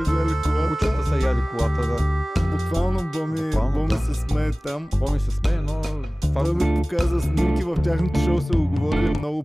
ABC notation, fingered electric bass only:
X:1
M:4/4
L:1/16
Q:"Swing 16ths" 1/4=78
K:Dphr
V:1 name="Fingered electric bass" clef=bass
D,,2 D,, z C,, D,, C,, z D,,2 D,, z F,,2 F,,, z | z2 G,,,2 B,,,2 A,,, z2 G,,, G,,,2 G,,,4 | D,,2 D,, z C,, D,, C,, z D,,2 D,, z F,,2 F,,, z |]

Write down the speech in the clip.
изяли колата. Кучета са яли колата, да. Буквално Боми, Буквално, Боми да. се смее там. Боми се смее, но това Той ми показа снимки, в тяхното шоу са го говорили много